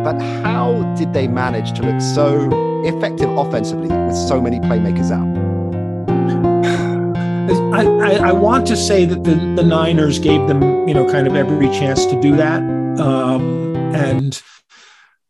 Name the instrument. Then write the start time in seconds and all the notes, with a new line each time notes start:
nylon-string guitar
Already playing: A#2 F4
0.11 C#4
0.45 F3
0.81 F4
1.15 G#2
1.49 A#2
1.83 C3
2.18 E4
2.51 E3 A#4
2.86 E4
3.20 E3 G4
3.55 E4
3.90 F2 F4
4.27 C4
4.63 F3
4.99 C4
5.35 G2
5.72 G#2
6.08 A#2 F3 C4 C#4 G4
6.44 F4
6.79 F4
7.15 F3
7.51 A#4
7.86 G#4
8.20 F2 F4
8.56 G#3
9.25 F3
9.60 G#3
9.94 D#4
10.27 G2 G4
10.62 F#4
10.95 F#4
11.30 G3
11.64 G4
11.97 F#4
12.32 C3 E4
12.69 C4
13.04 C4
13.39 E3
13.75 C3
14.10 A#2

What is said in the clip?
but how did they manage to look so effective offensively with so many playmakers out? I, I, I want to say that the the Niners gave them you know kind of every chance to do that, um, and